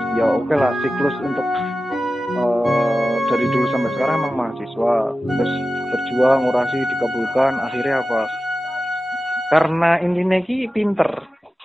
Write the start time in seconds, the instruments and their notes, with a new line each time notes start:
Already playing: felt piano F#2 C#3 A#3 C#4, accordion F#4
0.23 felt piano C#4
0.56 felt piano B2, accordion G#4
0.89 felt piano F#3
1.23 felt piano D4, accordion F#4
1.57 felt piano F#3
1.91 felt piano D4, accordion B4
2.27 felt piano F#3, accordion B4
2.65 felt piano C#3, accordion C#5
3.04 felt piano A#3
3.43 felt piano C#3
3.86 felt piano G#3
4.31 felt piano F4
4.79 felt piano G#4
5.22 felt piano F#2 C#3
5.29 felt piano A#3 C#4, accordion F#5
5.36 felt piano F#4 C#5